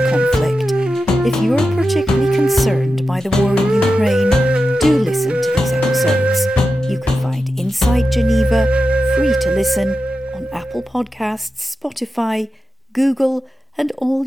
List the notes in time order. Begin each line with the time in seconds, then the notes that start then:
Already playing: C3 C5
0.07 C5, riq
0.14 B4
0.33 C3 A4, riq, frame drum
0.59 G4
0.83 F4 G4
0.95 riq
1.07 C3 F4, riq, frame drum
1.33 E4, riq, frame drum
1.57 G2 F4, riq, frame drum
1.83 G4, riq
2.07 C3 G4, riq, frame drum
2.33 riq
2.57 C3, riq, frame drum
3.21 riq
3.32 C3 G4, riq, frame drum
3.57 A4, riq, frame drum
3.82 G2, riq, frame drum
4.07 C5, riq
4.11 B4
4.32 C3 C5, riq, frame drum
4.56 B4, riq
4.80 C3 A4, riq, frame drum
5.05 G4 G#4
5.30 B4
5.45 riq
5.55 C3 C5, riq, frame drum
5.83 riq, frame drum
5.95 riq
6.06 G2, riq, frame drum
6.33 riq
6.56 C3, riq, frame drum
6.83 riq
7.07 C3, riq, frame drum
7.33 riq
7.57 riq
7.69 riq
7.81 C2 C5, riq, frame drum